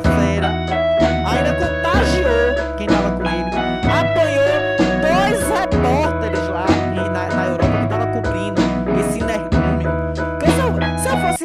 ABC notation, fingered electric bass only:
X:1
M:12/8
L:1/8
Q:3/8=63
K:C#m
V:1 name="Fingered electric bass" clef=bass
E,,3 D,,3 C,,3 B,,,3 | G,,,3 B,,,3 E,,,3 F,,,3 | G,,,3 B,,,3 D,,3 E,,3 |]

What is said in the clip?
fera ainda contagiou quem estava com ele, apanhou dois repórteres lá em, na, na Europa que estavam cobrindo esse energúmeno. Porque se eu, se eu fosse